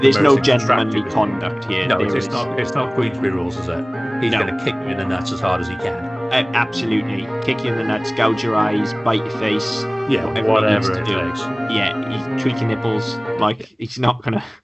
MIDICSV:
0, 0, Header, 1, 7, 480
1, 0, Start_track
1, 0, Tempo, 372902
1, 1697, Time_signature, 5, 2, 24, 8
1, 17318, End_track
2, 0, Start_track
2, 0, Title_t, "Celesta"
2, 0, Program_c, 0, 8
2, 0, Note_on_c, 0, 68, 66
2, 1343, Note_off_c, 0, 68, 0
2, 3113, Note_on_c, 0, 75, 63
2, 4272, Note_off_c, 0, 75, 0
2, 6259, Note_on_c, 0, 77, 65
2, 6705, Note_off_c, 0, 77, 0
2, 7468, Note_on_c, 0, 77, 61
2, 7644, Note_on_c, 0, 80, 45
2, 9094, Note_off_c, 0, 77, 0
2, 9242, Note_off_c, 0, 80, 0
2, 9390, Note_on_c, 0, 82, 57
2, 11196, Note_off_c, 0, 82, 0
2, 16098, Note_on_c, 0, 77, 60
2, 16281, Note_on_c, 0, 80, 48
2, 16442, Note_on_c, 0, 82, 48
2, 17318, Note_off_c, 0, 77, 0
2, 17318, Note_off_c, 0, 80, 0
2, 17318, Note_off_c, 0, 82, 0
2, 17318, End_track
3, 0, Start_track
3, 0, Title_t, "Oboe"
3, 0, Program_c, 1, 68
3, 0, Note_on_c, 1, 72, 80
3, 287, Note_on_c, 1, 75, 80
3, 306, Note_off_c, 1, 72, 0
3, 529, Note_on_c, 1, 77, 87
3, 549, Note_off_c, 1, 75, 0
3, 770, Note_on_c, 1, 75, 88
3, 790, Note_off_c, 1, 77, 0
3, 994, Note_on_c, 1, 74, 78
3, 1013, Note_off_c, 1, 75, 0
3, 1235, Note_on_c, 1, 72, 74
3, 1254, Note_off_c, 1, 74, 0
3, 1690, Note_off_c, 1, 72, 0
3, 1698, Note_on_c, 1, 70, 76
3, 2175, Note_on_c, 1, 75, 87
3, 2195, Note_off_c, 1, 70, 0
3, 2650, Note_on_c, 1, 74, 76
3, 2669, Note_off_c, 1, 75, 0
3, 3134, Note_on_c, 1, 72, 76
3, 3153, Note_off_c, 1, 74, 0
3, 3618, Note_on_c, 1, 70, 65
3, 3637, Note_off_c, 1, 72, 0
3, 3976, Note_off_c, 1, 70, 0
3, 4582, Note_on_c, 1, 75, 86
3, 5066, Note_on_c, 1, 79, 89
3, 5085, Note_off_c, 1, 75, 0
3, 5299, Note_on_c, 1, 80, 91
3, 5318, Note_off_c, 1, 79, 0
3, 5540, Note_on_c, 1, 79, 92
3, 5559, Note_off_c, 1, 80, 0
3, 5783, Note_on_c, 1, 77, 84
3, 5802, Note_off_c, 1, 79, 0
3, 6023, Note_on_c, 1, 75, 77
3, 6042, Note_off_c, 1, 77, 0
3, 6491, Note_on_c, 1, 74, 82
3, 6511, Note_off_c, 1, 75, 0
3, 6970, Note_off_c, 1, 74, 0
3, 6977, Note_on_c, 1, 79, 83
3, 7459, Note_on_c, 1, 77, 76
3, 7479, Note_off_c, 1, 79, 0
3, 7934, Note_on_c, 1, 74, 82
3, 7954, Note_off_c, 1, 77, 0
3, 8417, Note_off_c, 1, 74, 0
3, 8426, Note_on_c, 1, 72, 60
3, 8758, Note_off_c, 1, 72, 0
3, 9389, Note_on_c, 1, 75, 82
3, 9862, Note_on_c, 1, 79, 83
3, 9882, Note_off_c, 1, 75, 0
3, 10093, Note_on_c, 1, 80, 90
3, 10112, Note_off_c, 1, 79, 0
3, 10324, Note_on_c, 1, 82, 102
3, 10343, Note_off_c, 1, 80, 0
3, 11054, Note_on_c, 1, 80, 86
3, 11073, Note_off_c, 1, 82, 0
3, 11292, Note_on_c, 1, 79, 88
3, 11311, Note_off_c, 1, 80, 0
3, 11532, Note_on_c, 1, 75, 81
3, 11551, Note_off_c, 1, 79, 0
3, 13458, Note_off_c, 1, 75, 0
3, 14171, Note_on_c, 1, 72, 90
3, 14623, Note_off_c, 1, 72, 0
3, 14660, Note_on_c, 1, 75, 91
3, 14884, Note_off_c, 1, 75, 0
3, 14893, Note_on_c, 1, 77, 109
3, 15366, Note_on_c, 1, 75, 95
3, 15385, Note_off_c, 1, 77, 0
3, 15836, Note_off_c, 1, 75, 0
3, 15844, Note_on_c, 1, 70, 90
3, 17318, Note_off_c, 1, 70, 0
3, 17318, End_track
4, 0, Start_track
4, 0, Title_t, "Viola"
4, 0, Program_c, 2, 41
4, 8897, Note_on_c, 2, 68, 110
4, 11300, Note_on_c, 2, 67, 113
4, 11319, Note_off_c, 2, 68, 0
4, 13688, Note_on_c, 2, 65, 107
4, 13707, Note_off_c, 2, 67, 0
4, 16084, Note_on_c, 2, 62, 86
4, 16103, Note_off_c, 2, 65, 0
4, 17318, Note_off_c, 2, 62, 0
4, 17318, End_track
5, 0, Start_track
5, 0, Title_t, "Felt piano"
5, 0, Program_c, 3, 0
5, 19, Note_on_c, 3, 58, 60
5, 173, Note_off_c, 3, 58, 0
5, 261, Note_on_c, 3, 70, 67
5, 414, Note_off_c, 3, 70, 0
5, 496, Note_on_c, 3, 60, 57
5, 650, Note_off_c, 3, 60, 0
5, 733, Note_on_c, 3, 68, 67
5, 888, Note_off_c, 3, 68, 0
5, 971, Note_on_c, 3, 60, 59
5, 1127, Note_off_c, 3, 60, 0
5, 1214, Note_on_c, 3, 68, 65
5, 1368, Note_off_c, 3, 68, 0
5, 1452, Note_on_c, 3, 60, 61
5, 1606, Note_off_c, 3, 60, 0
5, 1691, Note_on_c, 3, 58, 69
5, 1999, Note_off_c, 3, 58, 0
5, 2167, Note_on_c, 3, 70, 66
5, 2323, Note_off_c, 3, 70, 0
5, 2410, Note_on_c, 3, 58, 63
5, 2565, Note_off_c, 3, 58, 0
5, 2653, Note_on_c, 3, 70, 69
5, 2806, Note_off_c, 3, 70, 0
5, 2892, Note_on_c, 3, 58, 66
5, 3046, Note_off_c, 3, 58, 0
5, 3133, Note_on_c, 3, 67, 68
5, 3286, Note_off_c, 3, 67, 0
5, 3377, Note_on_c, 3, 58, 62
5, 3530, Note_off_c, 3, 58, 0
5, 3617, Note_on_c, 3, 67, 70
5, 3769, Note_off_c, 3, 67, 0
5, 3859, Note_on_c, 3, 60, 65
5, 4011, Note_off_c, 3, 60, 0
5, 4096, Note_on_c, 3, 60, 75
5, 4401, Note_off_c, 3, 60, 0
5, 4581, Note_on_c, 3, 68, 73
5, 4732, Note_off_c, 3, 68, 0
5, 4822, Note_on_c, 3, 60, 64
5, 4973, Note_off_c, 3, 60, 0
5, 5063, Note_on_c, 3, 68, 73
5, 5214, Note_off_c, 3, 68, 0
5, 5304, Note_on_c, 3, 60, 69
5, 5454, Note_off_c, 3, 60, 0
5, 5541, Note_on_c, 3, 68, 76
5, 5692, Note_off_c, 3, 68, 0
5, 5780, Note_on_c, 3, 60, 66
5, 5932, Note_off_c, 3, 60, 0
5, 6016, Note_on_c, 3, 68, 70
5, 6169, Note_off_c, 3, 68, 0
5, 6255, Note_on_c, 3, 60, 65
5, 6408, Note_off_c, 3, 60, 0
5, 6501, Note_on_c, 3, 60, 78
5, 6806, Note_off_c, 3, 60, 0
5, 6977, Note_on_c, 3, 70, 65
5, 7130, Note_off_c, 3, 70, 0
5, 7213, Note_on_c, 3, 58, 63
5, 7367, Note_off_c, 3, 58, 0
5, 7456, Note_on_c, 3, 70, 71
5, 7610, Note_off_c, 3, 70, 0
5, 7703, Note_on_c, 3, 60, 60
5, 7855, Note_off_c, 3, 60, 0
5, 7939, Note_on_c, 3, 70, 67
5, 8092, Note_off_c, 3, 70, 0
5, 8183, Note_on_c, 3, 60, 66
5, 8335, Note_off_c, 3, 60, 0
5, 8422, Note_on_c, 3, 68, 68
5, 8574, Note_off_c, 3, 68, 0
5, 8661, Note_on_c, 3, 60, 58
5, 8814, Note_off_c, 3, 60, 0
5, 8901, Note_on_c, 3, 60, 74
5, 9207, Note_off_c, 3, 60, 0
5, 9376, Note_on_c, 3, 70, 70
5, 9531, Note_off_c, 3, 70, 0
5, 9623, Note_on_c, 3, 58, 63
5, 9776, Note_off_c, 3, 58, 0
5, 9861, Note_on_c, 3, 70, 68
5, 10015, Note_off_c, 3, 70, 0
5, 10103, Note_on_c, 3, 60, 67
5, 10256, Note_off_c, 3, 60, 0
5, 10348, Note_on_c, 3, 68, 73
5, 10499, Note_off_c, 3, 68, 0
5, 10583, Note_on_c, 3, 60, 65
5, 10736, Note_off_c, 3, 60, 0
5, 10818, Note_on_c, 3, 68, 68
5, 10972, Note_off_c, 3, 68, 0
5, 11063, Note_on_c, 3, 60, 69
5, 11216, Note_off_c, 3, 60, 0
5, 11304, Note_on_c, 3, 58, 78
5, 11610, Note_off_c, 3, 58, 0
5, 11780, Note_on_c, 3, 70, 72
5, 11934, Note_off_c, 3, 70, 0
5, 12020, Note_on_c, 3, 58, 68
5, 12174, Note_off_c, 3, 58, 0
5, 12255, Note_on_c, 3, 70, 76
5, 12411, Note_off_c, 3, 70, 0
5, 12497, Note_on_c, 3, 58, 68
5, 12652, Note_off_c, 3, 58, 0
5, 12739, Note_on_c, 3, 67, 76
5, 12894, Note_off_c, 3, 67, 0
5, 12977, Note_on_c, 3, 58, 69
5, 13132, Note_off_c, 3, 58, 0
5, 13219, Note_on_c, 3, 67, 80
5, 13374, Note_off_c, 3, 67, 0
5, 13461, Note_on_c, 3, 60, 67
5, 13615, Note_off_c, 3, 60, 0
5, 13696, Note_on_c, 3, 60, 75
5, 14005, Note_off_c, 3, 60, 0
5, 14173, Note_on_c, 3, 68, 74
5, 14329, Note_off_c, 3, 68, 0
5, 14419, Note_on_c, 3, 60, 70
5, 14573, Note_off_c, 3, 60, 0
5, 14656, Note_on_c, 3, 68, 78
5, 14811, Note_off_c, 3, 68, 0
5, 14894, Note_on_c, 3, 60, 71
5, 15050, Note_off_c, 3, 60, 0
5, 15131, Note_on_c, 3, 68, 81
5, 15288, Note_off_c, 3, 68, 0
5, 15369, Note_on_c, 3, 60, 77
5, 15526, Note_off_c, 3, 60, 0
5, 15614, Note_on_c, 3, 68, 77
5, 15770, Note_off_c, 3, 68, 0
5, 15846, Note_on_c, 3, 60, 71
5, 16004, Note_off_c, 3, 60, 0
5, 16090, Note_on_c, 3, 60, 83
5, 16399, Note_off_c, 3, 60, 0
5, 16572, Note_on_c, 3, 70, 80
5, 16728, Note_off_c, 3, 70, 0
5, 16815, Note_on_c, 3, 58, 69
5, 16970, Note_off_c, 3, 58, 0
5, 17061, Note_on_c, 3, 70, 82
5, 17213, Note_off_c, 3, 70, 0
5, 17318, End_track
6, 0, Start_track
6, 0, Title_t, "Woodwind section"
6, 0, Program_c, 4, 71
6, 0, Note_on_c, 4, 48, 62
6, 0, Note_on_c, 4, 58, 54
6, 0, Note_on_c, 4, 68, 73
6, 1667, Note_off_c, 4, 48, 0
6, 1668, Note_off_c, 4, 58, 0
6, 1668, Note_off_c, 4, 68, 0
6, 1688, Note_on_c, 4, 51, 65
6, 1688, Note_on_c, 4, 67, 74
6, 1695, Note_on_c, 4, 58, 59
6, 4065, Note_off_c, 4, 67, 0
6, 4069, Note_off_c, 4, 58, 0
6, 4086, Note_on_c, 4, 56, 64
6, 4090, Note_on_c, 4, 65, 72
6, 6443, Note_off_c, 4, 51, 0
6, 6468, Note_off_c, 4, 56, 0
6, 6470, Note_off_c, 4, 65, 0
6, 6499, Note_on_c, 4, 48, 72
6, 6499, Note_on_c, 4, 58, 61
6, 6508, Note_on_c, 4, 62, 75
6, 8694, Note_off_c, 4, 62, 0
6, 8913, Note_on_c, 4, 68, 75
6, 11257, Note_off_c, 4, 48, 0
6, 11257, Note_off_c, 4, 58, 0
6, 11286, Note_off_c, 4, 68, 0
6, 11293, Note_on_c, 4, 58, 64
6, 11299, Note_on_c, 4, 67, 76
6, 11300, Note_on_c, 4, 51, 69
6, 13674, Note_off_c, 4, 58, 0
6, 13677, Note_off_c, 4, 67, 0
6, 13687, Note_on_c, 4, 65, 80
6, 13692, Note_on_c, 4, 56, 69
6, 16051, Note_off_c, 4, 51, 0
6, 16069, Note_off_c, 4, 65, 0
6, 16071, Note_off_c, 4, 56, 0
6, 16096, Note_on_c, 4, 62, 82
6, 16101, Note_on_c, 4, 58, 71
6, 16103, Note_on_c, 4, 48, 78
6, 17318, Note_off_c, 4, 48, 0
6, 17318, Note_off_c, 4, 58, 0
6, 17318, Note_off_c, 4, 62, 0
6, 17318, End_track
7, 0, Start_track
7, 0, Title_t, "Cello"
7, 0, Program_c, 5, 42
7, 262, Note_on_c, 5, 46, 76
7, 366, Note_off_c, 5, 46, 0
7, 374, Note_on_c, 5, 51, 66
7, 486, Note_off_c, 5, 51, 0
7, 494, Note_on_c, 5, 46, 69
7, 722, Note_off_c, 5, 46, 0
7, 1092, Note_on_c, 5, 46, 65
7, 1208, Note_off_c, 5, 46, 0
7, 1334, Note_on_c, 5, 51, 85
7, 1686, Note_on_c, 5, 46, 88
7, 1705, Note_off_c, 5, 51, 0
7, 2030, Note_off_c, 5, 46, 0
7, 2048, Note_on_c, 5, 46, 67
7, 2277, Note_off_c, 5, 46, 0
7, 2647, Note_on_c, 5, 46, 83
7, 2755, Note_off_c, 5, 46, 0
7, 2763, Note_on_c, 5, 46, 71
7, 2879, Note_off_c, 5, 46, 0
7, 2886, Note_on_c, 5, 46, 68
7, 3116, Note_off_c, 5, 46, 0
7, 3494, Note_on_c, 5, 46, 72
7, 3607, Note_off_c, 5, 46, 0
7, 3730, Note_on_c, 5, 46, 84
7, 4071, Note_off_c, 5, 46, 0
7, 4091, Note_on_c, 5, 46, 93
7, 4431, Note_off_c, 5, 46, 0
7, 4453, Note_on_c, 5, 46, 73
7, 4680, Note_off_c, 5, 46, 0
7, 5060, Note_on_c, 5, 46, 87
7, 5171, Note_off_c, 5, 46, 0
7, 5179, Note_on_c, 5, 48, 76
7, 5290, Note_off_c, 5, 48, 0
7, 5297, Note_on_c, 5, 46, 71
7, 5522, Note_off_c, 5, 46, 0
7, 5899, Note_on_c, 5, 46, 77
7, 6010, Note_off_c, 5, 46, 0
7, 6139, Note_on_c, 5, 48, 84
7, 6491, Note_on_c, 5, 46, 93
7, 6511, Note_off_c, 5, 48, 0
7, 6833, Note_off_c, 5, 46, 0
7, 6856, Note_on_c, 5, 46, 75
7, 7083, Note_off_c, 5, 46, 0
7, 7457, Note_on_c, 5, 46, 83
7, 7566, Note_off_c, 5, 46, 0
7, 7574, Note_on_c, 5, 41, 70
7, 7682, Note_off_c, 5, 41, 0
7, 7689, Note_on_c, 5, 46, 69
7, 7920, Note_off_c, 5, 46, 0
7, 8292, Note_on_c, 5, 46, 69
7, 8408, Note_off_c, 5, 46, 0
7, 8532, Note_on_c, 5, 41, 84
7, 8895, Note_on_c, 5, 46, 99
7, 8914, Note_off_c, 5, 41, 0
7, 9237, Note_off_c, 5, 46, 0
7, 9258, Note_on_c, 5, 46, 74
7, 9486, Note_off_c, 5, 46, 0
7, 9853, Note_on_c, 5, 46, 84
7, 9965, Note_off_c, 5, 46, 0
7, 9973, Note_on_c, 5, 51, 70
7, 10090, Note_off_c, 5, 51, 0
7, 10096, Note_on_c, 5, 46, 68
7, 10325, Note_off_c, 5, 46, 0
7, 10702, Note_on_c, 5, 46, 72
7, 10815, Note_off_c, 5, 46, 0
7, 10946, Note_on_c, 5, 51, 89
7, 11299, Note_on_c, 5, 46, 93
7, 11318, Note_off_c, 5, 51, 0
7, 11640, Note_off_c, 5, 46, 0
7, 11656, Note_on_c, 5, 46, 78
7, 11886, Note_off_c, 5, 46, 0
7, 12254, Note_on_c, 5, 46, 87
7, 12371, Note_off_c, 5, 46, 0
7, 12377, Note_on_c, 5, 46, 79
7, 12493, Note_off_c, 5, 46, 0
7, 12501, Note_on_c, 5, 46, 77
7, 12728, Note_off_c, 5, 46, 0
7, 13095, Note_on_c, 5, 46, 78
7, 13212, Note_off_c, 5, 46, 0
7, 13341, Note_on_c, 5, 46, 92
7, 13681, Note_off_c, 5, 46, 0
7, 13702, Note_on_c, 5, 46, 105
7, 14042, Note_off_c, 5, 46, 0
7, 14057, Note_on_c, 5, 46, 84
7, 14286, Note_off_c, 5, 46, 0
7, 14659, Note_on_c, 5, 46, 88
7, 14768, Note_off_c, 5, 46, 0
7, 14776, Note_on_c, 5, 48, 82
7, 14892, Note_off_c, 5, 48, 0
7, 14897, Note_on_c, 5, 46, 77
7, 15126, Note_off_c, 5, 46, 0
7, 15499, Note_on_c, 5, 46, 83
7, 15613, Note_off_c, 5, 46, 0
7, 15732, Note_on_c, 5, 48, 96
7, 16099, Note_on_c, 5, 46, 105
7, 16118, Note_off_c, 5, 48, 0
7, 16438, Note_off_c, 5, 46, 0
7, 16457, Note_on_c, 5, 46, 86
7, 16684, Note_off_c, 5, 46, 0
7, 17056, Note_on_c, 5, 46, 94
7, 17171, Note_off_c, 5, 46, 0
7, 17180, Note_on_c, 5, 41, 75
7, 17293, Note_off_c, 5, 41, 0
7, 17318, End_track
0, 0, End_of_file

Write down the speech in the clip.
there's no mirrors to distract gentlemanly you, isn't it? conduct here. No, it's, it's not. It's not Queensberry rules, is it? He's No. going to kick you in the nuts as hard as he can. Uh, absolutely. Kick you in the nuts, gouge your eyes, bite your face. Yeah, Whatever whatever, it do. takes. Yeah, he's tweaking nipples. Like he's not gonna.